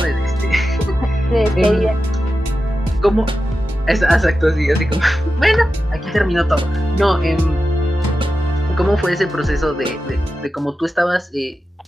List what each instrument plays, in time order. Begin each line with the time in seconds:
Already playing: sub bass C2, ambient pad C3 A3 E4 C5
0.39 closed hi-hat
0.80 sub bass C2, kick, closed hi-hat
1.45 mid tom
1.63 cross-stick, closed hi-hat
2.04 closed hi-hat
2.45 sub bass G1, closed hi-hat
2.86 kick, closed hi-hat
3.27 cross-stick, closed hi-hat
3.52 kick
3.69 closed hi-hat
4.10 sub bass D2, ambient pad D3, kick, closed hi-hat
4.34 ambient pad A3 C5
4.75 mid tom
4.92 cross-stick, closed hi-hat
5.49 ambient pad F4
5.57 kick
5.73 sub bass A1, closed hi-hat
6.15 kick
6.40 sub bass D2
6.57 cross-stick, closed hi-hat
6.97 closed hi-hat
7.39 sub bass D2, kick, closed hi-hat
8.04 mid tom
8.21 cross-stick, closed hi-hat
9.03 closed hi-hat
9.44 sub bass D1, kick
9.85 cross-stick, closed hi-hat
10.09 sub bass D2, kick
10.26 closed hi-hat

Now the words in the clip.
De, este. De despedida. Em, ¿Cómo? Exacto, sí, así como, bueno, aquí terminó todo. No, eh, ¿Cómo fue ese proceso de, de, de cómo tú estabas eh,